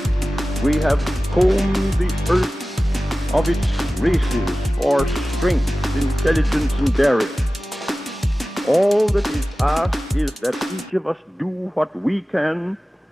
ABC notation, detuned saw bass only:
X:1
M:4/4
L:1/8
Q:1/4=176
K:Cm
V:1 name="Detuned saw bass" clef=bass
G,,,8 | G,,,3 G,,,2 B,,, z2 | G,,,8 | G,,,3 z2 F,,, B,,,2 |
G,,,8 | z8 | z8 | z8 |]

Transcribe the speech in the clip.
We have combed the earth of its races for strength, intelligence, and daring. All that is asked is that each of us do what we can